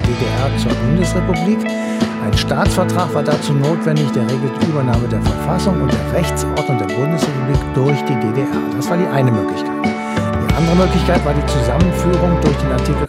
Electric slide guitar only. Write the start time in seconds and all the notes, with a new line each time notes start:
0.70 D5
1.02 E5
1.34 F#5
1.66 E5
2.66 B4
3.12 A4
5.89 D5
6.24 E5
6.58 F#5
6.90 E5
7.89 F#5
9.84 F#5
10.16 D5
10.49 F#5
11.15 E5
11.48 D5
11.81 C5
12.48 D5
12.98 C5